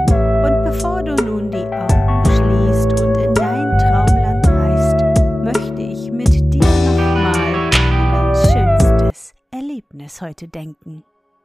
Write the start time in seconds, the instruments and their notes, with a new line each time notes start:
0.05 fingered electric bass A1, tine electric piano A2 A3 G4, kick, closed hi-hat
0.10 tine electric piano B4 C#5, soft synth lead E5
0.80 closed hi-hat
1.18 cross-stick, closed hi-hat
1.53 tine electric piano C#5 E5
1.72 tine electric piano E5 G5
1.89 fingered electric bass G1, tine electric piano F#5 A5, kick, closed hi-hat
2.08 tine electric piano A5 C#6
2.24 fingered electric bass A1, tine electric piano A2 A3 G4 B4, kick, closed hi-hat
2.29 tine electric piano C#5
2.65 soft synth lead C#5
2.97 closed hi-hat
3.35 soft synth lead F#5, muted fingered electric bass stroke, cross-stick, closed hi-hat
3.72 fingered electric bass G1
4.07 kick, closed hi-hat
4.42 fingered electric bass D2, tine electric piano D3 A3 E4, soft synth lead E5, kick, closed hi-hat
4.46 tine electric piano F#4 C#5
5.16 kick, closed hi-hat
5.54 cross-stick, closed hi-hat
6.26 fingered electric bass D2, kick, closed hi-hat
6.60 fingered electric bass E2, tine electric piano E3 E4 G4 F#5, kick, closed hi-hat, crash
6.65 tine electric piano D5
6.98 clean electric guitar B3 G4
7.16 clean electric guitar D4 B4
7.34 clean electric guitar F#4 D5, closed hi-hat
7.54 clean electric guitar E4 C#5
7.71 fingered electric bass B1, clean electric guitar D4 B4, clap, closed hi-hat
7.91 clean electric guitar B3 G4
8.11 soft synth lead D5
8.44 fingered electric bass G1, soft synth lead F#5, kick, closed hi-hat
8.65 soft synth lead E5
8.79 fingered electric bass A1, tine electric piano A3 E4 G4, soft synth lead E5, kick, closed hi-hat
8.83 tine electric piano B4 C#5